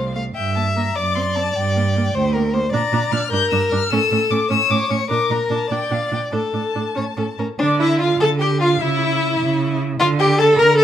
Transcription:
Already playing: cello C2, violin C5 F5
0.15 viola A3, violin F5
0.35 cello G2, violin E5 G5
0.56 viola A#3, violin A5
0.76 viola A#3, violin A#5
0.95 cello F#2, violin D5 D6
1.16 viola C4, violin C6
1.35 viola C4, violin A5
1.55 cello G2, violin G5
1.76 viola A#3
1.97 viola A#3
2.14 cello D2, violin C5
2.34 viola A#3, violin A#4
2.54 viola A#3, violin C5
2.72 cello A#2, viola D4, violin D5 A#5
2.92 cello A#2, viola D4
3.12 cello A#2, viola D4, violin F6
3.31 cello G2, viola D4, violin A#4 G6
3.51 cello G2, viola D4, violin E6
3.72 cello G2, viola D4, violin F6
3.90 cello A2, viola C#4, violin A4 E6
4.11 cello A2, viola C#4
4.30 cello A2, viola C#4, violin D6
4.50 cello A2, viola C#4, violin C#5 E6
4.70 cello A2, viola C#4, violin D6
4.90 cello A2, viola C#4, violin C#6
5.10 cello A#2, viola D4, violin A#4 D6
5.30 cello A#2, viola D4, violin A#5
5.50 cello A#2, viola D4, violin A5
5.70 cello A#2, viola D4, violin D5 G5
5.90 cello A#2, viola D4, violin F5
6.11 cello A#2, viola D4, violin G5
6.32 cello A2, viola D4, violin A4 A5
6.53 cello A2, viola D4
6.75 cello A2, viola D4
6.95 cello A2, viola C#4, violin C#5
7.17 cello A2, viola C#4, violin A4
7.38 cello A2, viola C#4, violin A#4
7.59 cello D3, violin D4 D5, viola D4
7.80 violin E4 E5, viola E4
8.00 violin F4 F5, viola F4
8.20 cello D3, violin A4 A5, viola A4
8.40 violin G4 G5, viola G4
8.60 violin F4 F5, viola F4
8.80 cello C#3, violin E4 E5, viola E4
9.40 cello C#3
10.00 cello D3, viola F4, violin F4 F5
10.19 violin G4 G5, viola G4
10.39 violin A4 A5, viola A4
10.59 cello D3, violin A#4 A#5, viola A#4
10.78 violin A4 A5, viola A4

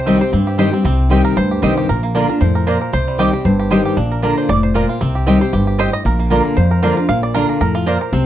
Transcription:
Already playing: upright bass C2, steel-string acoustic guitar C3, five-string banjo G4 C5, fiddle C5
0.06 steel-string acoustic guitar D#3 G3 C4 G4, mandolin C4 G4 D#5 G5, five-string banjo C4
0.21 steel-string acoustic guitar C4 G4, five-string banjo C5
0.33 steel-string acoustic guitar G2, upright bass G2, five-string banjo C4
0.47 five-string banjo G4
0.58 steel-string acoustic guitar D#3 G3 C4 G4, mandolin C4 G4 D#5 G5, five-string banjo C5
0.72 five-string banjo C4, steel-string acoustic guitar C4 G4
0.84 upright bass C2, steel-string acoustic guitar C3, five-string banjo C4
1.09 steel-string acoustic guitar D#3 G3 C4 G4, mandolin C4 G4 D#5 G5, five-string banjo C4
1.25 five-string banjo A#4
1.37 upright bass D2, steel-string acoustic guitar G2, five-string banjo C5
1.51 five-string banjo G4
1.62 upright bass C2, steel-string acoustic guitar D#3 G3 C4 G4, mandolin C4 G4 D#5 G5, five-string banjo C5
1.77 five-string banjo G4
1.89 upright bass A#1, steel-string acoustic guitar A#2, five-string banjo A#4
2.03 five-string banjo A#3
2.15 steel-string acoustic guitar D3 A#3 D4 F4, mandolin A#3 F4 D5 A#5, five-string banjo D4
2.29 steel-string acoustic guitar D4 F4, five-string banjo A#4
2.41 upright bass F2, steel-string acoustic guitar A2, five-string banjo C5
2.55 five-string banjo A#4
2.67 steel-string acoustic guitar A#2, mandolin A#3 F4 D5 A#5, five-string banjo C5
2.81 five-string banjo A#4
2.93 upright bass C2, steel-string acoustic guitar C3, five-string banjo C5
3.08 five-string banjo G3
3.18 steel-string acoustic guitar D#3 G3 C4 G4, mandolin C4 G4 D#5 G5, five-string banjo G4
3.33 steel-string acoustic guitar G4, five-string banjo G4
3.45 upright bass G1, steel-string acoustic guitar G2, five-string banjo C5
3.60 five-string banjo G4
3.71 steel-string acoustic guitar D#3 G3 C4 G4, mandolin C4 G4 D#5 G5, five-string banjo C5
3.85 five-string banjo G4
3.97 upright bass A#1, steel-string acoustic guitar A#2, five-string banjo D4
4.12 five-string banjo A#4
4.22 steel-string acoustic guitar D3 A#3 D4 F4, mandolin A#3 F4 D5 A#5, five-string banjo D4
4.38 five-string banjo C5
4.49 upright bass F1, steel-string acoustic guitar A2, five-string banjo D5
4.63 five-string banjo C5
4.74 steel-string acoustic guitar A#2, mandolin A#3 F4 D5 A#5, five-string banjo A#4
4.89 five-string banjo F4
5.01 upright bass C2, steel-string acoustic guitar C3, five-string banjo C4
5.15 five-string banjo G4
5.26 steel-string acoustic guitar D#3 G3 C4 G4, mandolin C4 G4 D#5 G5, five-string banjo C4
5.40 steel-string acoustic guitar G4, five-string banjo C5
5.53 upright bass G1, steel-string acoustic guitar G2, five-string banjo G4
5.67 five-string banjo G4
5.79 steel-string acoustic guitar A2, mandolin C4 G4 D#5 G5, five-string banjo C5
5.93 five-string banjo D#5
6.05 upright bass A#1, steel-string acoustic guitar A#2, five-string banjo A#4
6.19 five-string banjo A#3
6.30 steel-string acoustic guitar D3 A#3 D4 F4, mandolin A#3 F4 D5 A#5, five-string banjo D4
6.45 five-string banjo A#4
6.57 upright bass F2, steel-string acoustic guitar F2, five-string banjo C5
6.71 five-string banjo A#4
6.82 steel-string acoustic guitar D3 A#3 D4 F4, mandolin A#3 F4 D5 A#5, five-string banjo C5
6.97 steel-string acoustic guitar D4 F4, five-string banjo A#4
7.09 upright bass A#1, steel-string acoustic guitar A#2, five-string banjo F5
7.23 five-string banjo D5
7.34 steel-string acoustic guitar D3 A#3 D4 F4, mandolin A#3 F4 D5 A#5, five-string banjo A#4
7.49 five-string banjo A#4
7.61 upright bass F2, steel-string acoustic guitar A2, five-string banjo A#4
7.75 five-string banjo F4
7.86 steel-string acoustic guitar A#2, mandolin A#3 F4 D5 A#5, five-string banjo C5
8.01 five-string banjo A#4
8.12 upright bass C2, steel-string acoustic guitar C3, five-string banjo C4

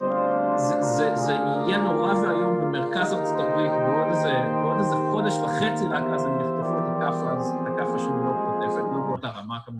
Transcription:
Already playing: trombone C4, french horn G4, flugelhorn C5, cornet D#5
0.10 tuba D2, trombone D4, cornet F5
0.83 french horn F4, flugelhorn A#4, cornet F5
1.18 flugelhorn G#4
1.54 trombone F4, flugelhorn A#4, french horn A#4, cornet D5
2.27 french horn A#4
2.63 french horn G#4
2.98 tuba D#2, trombone D#4, french horn G4, flugelhorn A#4, cornet G5
3.35 flugelhorn C5
3.71 french horn G4, flugelhorn C5
4.07 french horn G#4
4.43 trombone A#3, french horn A#4
4.80 french horn G4
5.17 flugelhorn A#4, cornet F5
5.54 flugelhorn A#4
5.89 tuba E2, french horn G4, flugelhorn C5, cornet E5
6.62 trombone F3, flugelhorn G4, french horn A#4, cornet D5
6.99 trombone G3
7.34 tuba F2, trombone C4, french horn G#4, flugelhorn G#4, cornet C5
7.83 trombone A#3
8.08 french horn G4
8.32 trombone G#3
8.45 french horn F4
8.83 tuba A#1, trombone G3, french horn D#4, flugelhorn A#4, cornet A#4

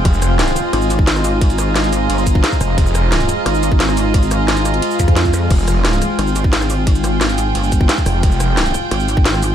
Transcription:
Already playing: ambient pad G#3 F4 C5, string section F4 G#4 G5
0.05 detuned saw bass F1, ambient pad A#5, kick, closed hi-hat, ride bell
0.14 shaker
0.22 cross-stick, closed hi-hat, ride bell, shaker
0.39 snare, closed hi-hat, ride bell
0.48 closed hi-hat, shaker
0.56 cross-stick, closed hi-hat, ride bell, shaker
0.64 string section D#5
0.73 wobble bass G#1, cross-stick, closed hi-hat, ride bell
0.82 shaker
0.90 closed hi-hat, ride bell, shaker
0.99 kick
1.07 snare, closed hi-hat, ride bell
1.16 cross-stick, shaker
1.24 open hi-hat, ride bell, shaker
1.41 kick, closed hi-hat, ride bell
1.50 closed hi-hat, shaker
1.58 cross-stick, closed hi-hat, ride bell, shaker
1.76 snare, closed hi-hat, ride bell
1.84 closed hi-hat, shaker
1.93 closed hi-hat, ride bell, shaker
2.10 wobble bass G1, closed hi-hat, ride bell
2.18 shaker
2.27 kick, closed hi-hat, ride bell, shaker
2.35 kick
2.44 snare, closed hi-hat, ride bell
2.52 kick, shaker
2.61 detuned saw bass F1, cross-stick, open hi-hat, ride bell, shaker
2.78 detuned saw bass F1, kick, closed hi-hat, ride bell
2.86 shaker
2.95 cross-stick, closed hi-hat, ride bell, shaker
3.12 snare, closed hi-hat, ride bell
3.20 closed hi-hat, shaker
3.29 cross-stick, closed hi-hat, ride bell, shaker
3.46 wobble bass G#1, cross-stick, closed hi-hat, ride bell
3.55 shaker
3.63 closed hi-hat, ride bell, shaker
3.72 kick
3.80 snare, closed hi-hat, ride bell
3.89 cross-stick, shaker
3.97 open hi-hat, ride bell, shaker
4.14 kick, closed hi-hat, ride bell
4.23 closed hi-hat, shaker
4.31 cross-stick, closed hi-hat, ride bell, shaker
4.48 snare, closed hi-hat, ride bell
4.57 closed hi-hat, shaker
4.65 cross-stick, closed hi-hat, ride bell, shaker
4.74 closed hi-hat
4.82 closed hi-hat, ride bell, swell
4.91 shaker
4.99 wobble bass F2, kick, closed hi-hat, ride bell, shaker
5.08 kick, closed hi-hat
5.16 snare, closed hi-hat, ride bell
5.25 kick, shaker
5.34 cross-stick, open hi-hat, ride bell, shaker
5.51 detuned saw bass F1, ambient pad G5, kick, closed hi-hat, crash, ride bell
5.59 shaker
5.68 cross-stick, closed hi-hat, ride bell, shaker
5.85 snare, closed hi-hat, ride bell
5.93 closed hi-hat, shaker
6.02 cross-stick, closed hi-hat, ride bell, shaker
6.09 string section G5
6.19 wobble bass G#1, cross-stick, closed hi-hat, ride bell
6.27 shaker
6.36 closed hi-hat, ride bell, shaker
6.44 kick
6.53 snare, closed hi-hat, ride bell
6.61 cross-stick, shaker
6.70 open hi-hat, ride bell, shaker
6.87 kick, closed hi-hat, ride bell
6.95 closed hi-hat, shaker
7.04 cross-stick, closed hi-hat, ride bell, shaker
7.21 snare, closed hi-hat, ride bell
7.29 closed hi-hat, shaker
7.38 closed hi-hat, ride bell, shaker
7.55 wobble bass G1, closed hi-hat, ride bell
7.64 shaker
7.72 kick, closed hi-hat, ride bell, shaker
7.81 kick
7.89 snare, closed hi-hat, ride bell
7.98 kick, shaker
8.06 detuned saw bass F1, cross-stick, open hi-hat, ride bell, shaker
8.23 detuned saw bass F1, kick, closed hi-hat, ride bell
8.32 shaker
8.40 cross-stick, closed hi-hat, ride bell, shaker
8.57 snare, closed hi-hat, ride bell
8.66 closed hi-hat, shaker
8.74 cross-stick, closed hi-hat, ride bell, shaker
8.91 wobble bass G#1, cross-stick, closed hi-hat, ride bell
9.00 shaker
9.09 closed hi-hat, ride bell, shaker
9.17 kick
9.26 snare, closed hi-hat, ride bell
9.34 cross-stick, shaker
9.43 open hi-hat, ride bell, shaker

